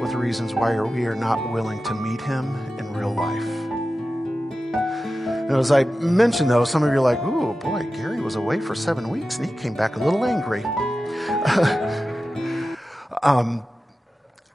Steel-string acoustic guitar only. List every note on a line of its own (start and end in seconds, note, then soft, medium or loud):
0.00 0.83 C3 medium
0.00 0.31 C4 soft
0.00 1.34 E4 soft
0.07 0.32 A4 medium
0.32 1.33 C4 soft
0.32 0.84 A4 medium
0.84 1.33 C3 soft
0.84 1.11 A4 soft
1.11 1.37 A4 soft
1.37 2.93 D3 medium
1.37 1.63 F#4 medium
1.64 1.89 F#4 soft
1.89 4.01 A3 soft
1.89 2.41 F#4 medium
2.42 2.93 A2 soft
2.42 2.68 F#4 soft
2.69 2.91 F#4 soft
2.94 3.98 A2 medium
2.94 3.45 C4 soft
3.21 4.50 E4 soft
3.46 4.47 E3 soft
3.46 4.47 C4 soft
3.98 4.24 B2 soft
4.25 4.51 C3 soft
4.51 6.59 D3 medium
4.51 4.77 E4 medium
4.78 5.03 E4 medium
5.04 6.05 A3 medium
5.04 6.08 E4 medium
5.55 5.81 C3 soft
5.81 6.07 B2 soft
6.07 6.60 A#2 medium
6.07 6.60 D4 soft
6.35 7.11 F4 medium
6.60 7.62 D3 medium
6.60 7.38 D4 soft
7.11 7.61 F2 soft
7.11 7.62 F4 medium
7.39 7.67 D4 soft
7.63 9.47 D3 medium
7.63 7.90 E4 medium
7.92 8.16 E4 medium
8.17 9.19 A3 soft
8.17 8.70 E4 medium
8.70 9.21 A2 soft
8.70 8.95 E4 medium
8.96 9.21 E4 soft
9.21 9.47 B2 medium
9.21 10.00 F#4 medium
9.48 10.79 D3 medium
9.75 10.53 D4 medium
10.01 10.76 F#4 medium
10.27 10.76 B3 medium
10.54 10.76 D4 soft
10.79 11.05 B2 medium
10.79 11.57 G#4 medium
11.05 12.32 E3 medium
11.32 12.36 B3 soft
11.59 12.33 G#4 medium
11.83 12.08 A2 medium
12.08 12.35 B2 medium
12.35 12.61 C3 medium
12.35 12.75 E4 medium
12.61 12.75 E3 medium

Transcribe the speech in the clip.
with reasons why we are not willing to meet him in real life? And as I mentioned, though, some of you are like, ooh, boy, Gary was away for seven weeks and he came back a little angry. um,